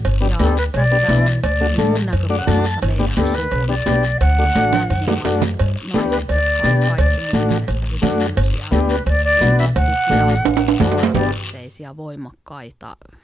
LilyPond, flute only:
\new Staff \with { instrumentName = "Flute" } { \time 4/4 \key g \major \tempo 4 = 173 r4 a'8 b'8 d''2 | d''4 r2. | r4 a'8 b'4 d''4. | fis''2. r4 |
r4 a'8 b'8 d''2 | d''4 r2. | r4 a'8 b'8 d''8 d''4 e''8 | fis''2.~ fis''8 r8 |
d''8 r2. r8 | }